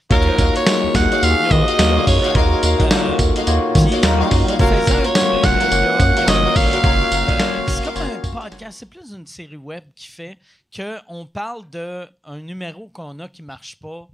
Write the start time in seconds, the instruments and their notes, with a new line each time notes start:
0.10 analog synth bass D#2, tine electric piano A#3 D#4 F4 F#4 C#5, string section F#4 C#5 D#5 F5, alto saxophone A#4, kick, closed hi-hat
0.38 analog synth bass D#2, string section F#4 C#5 D#5 F5, kick, closed hi-hat, tambourine
0.56 alto saxophone C#5, closed hi-hat
0.66 tine electric piano A#3 D#4 F4 F#4 G#4, snare, closed hi-hat, tambourine
0.84 analog synth bass D#2
0.95 analog synth bass D#2, alto saxophone F#5, kick, snare, closed hi-hat, tambourine
1.11 string section F#4 C#5 D#5 F5, closed hi-hat
1.22 analog synth bass D#2, tine electric piano A#3 D#4 F4 F#4 G4, alto saxophone F5, closed hi-hat, tambourine
1.30 tine electric piano G#4
1.51 analog synth bass D#3, alto saxophone D#5, kick, closed hi-hat, tambourine
1.68 string section F#4 C#5 D#5 F5, closed hi-hat
1.78 analog synth bass D#2, tine electric piano A#3 D#4 F4 F#4 C#5, snare, closed hi-hat, tambourine
1.96 string section F#4 C#5 D#5 F5
2.07 analog synth bass F#2, alto saxophone C#5, kick, open hi-hat, tambourine
2.24 string section F#4 C#5 D#5 F5, closed hi-hat
2.35 analog synth bass D#2, tine electric piano A#3 D#4 F4 F#4 C#5, string section F#4 C#5 D#5 F5, alto saxophone A#4, kick, closed hi-hat
2.63 analog synth bass D#2, string section F#4 C#5 D#5 F5, closed hi-hat, tambourine
2.80 kick, closed hi-hat
2.91 tine electric piano A#3 D#4 F4 F#4 A4, snare, closed hi-hat, tambourine
2.98 tine electric piano A#4
3.08 analog synth bass D#2
3.19 analog synth bass D#2, kick, closed hi-hat, tambourine
3.36 string section F#4 C#5 D#5 F5, closed hi-hat
3.47 analog synth bass D#2, tine electric piano A#3 D#4 F4 F#4 C#5, closed hi-hat, tambourine
3.75 analog synth bass D#3, kick, closed hi-hat, tambourine
3.92 string section F#4 C#5 D#5 F5, closed hi-hat
4.03 analog synth bass D#2, tine electric piano A#3 D#4 F4 F#4 A#4, snare, closed hi-hat, tambourine
4.20 string section F#4 C#5 D#5 F5
4.31 analog synth bass F#2, kick, open hi-hat, tambourine
4.48 string section F#4 C#5 D#5 F5, closed hi-hat
4.59 analog synth bass F#1, tine electric piano A#3 C#4 F4 F#4 C#5, string section F#4 A#4 C#5 F5, alto saxophone A#4, kick, closed hi-hat
4.87 analog synth bass F#1, string section F#4 A#4 C#5 F5, kick, closed hi-hat, tambourine
5.04 alto saxophone C#5, closed hi-hat
5.15 tine electric piano G#3 C#4 F4 F#4 C#5, snare, closed hi-hat, tambourine
5.21 tine electric piano A#3
5.33 analog synth bass F#1
5.44 analog synth bass F#1, alto saxophone F#5, kick, snare, closed hi-hat, tambourine
5.60 string section F#4 A#4 C#5 F5, closed hi-hat
5.71 analog synth bass F#1, tine electric piano A#3 C#4 F#4 C#5, closed hi-hat, tambourine
6.00 analog synth bass F#2, kick, closed hi-hat, tambourine
6.16 string section F#4 A#4 C#5 F5, closed hi-hat
6.27 analog synth bass F#1, tine electric piano A#3 C#4 F4 F#4 C#5, alto saxophone D#5, snare, closed hi-hat, tambourine
6.44 string section F#4 A#4 C#5 F5
6.56 analog synth bass G#1, alto saxophone F5, kick, open hi-hat, tambourine
6.72 string section F#4 A#4 C#5 F5, closed hi-hat
6.83 analog synth bass F#1, tine electric piano A#3 C#4 F4 F#4 C#5, string section F#4 A#4 C#5 F5, kick, closed hi-hat
7.12 analog synth bass F#1, string section F#4 A#4 C#5 F5, closed hi-hat, tambourine
7.28 kick, closed hi-hat
7.39 tine electric piano A#3 C#4 F4 F#4 C#5, snare, closed hi-hat, tambourine
7.57 analog synth bass F#1
7.68 analog synth bass F#1, kick, open hi-hat, tambourine
7.85 string section F#4 A#4 C#5 F5, closed hi-hat
7.95 analog synth bass F#1, tine electric piano A#3 C#4 F4 F#4 C#5, closed hi-hat, tambourine
8.24 analog synth bass F#2, kick, closed hi-hat, tambourine
8.41 string section F#4 A#4 C#5 F5, closed hi-hat
8.51 analog synth bass F#1, tine electric piano A#3 C#4 F4 F#4 C#5, snare, closed hi-hat, tambourine
8.69 string section F#4 A#4 C#5 F5
8.80 analog synth bass G#1, kick, open hi-hat, tambourine
8.97 string section F#4 A#4 C#5 F5, closed hi-hat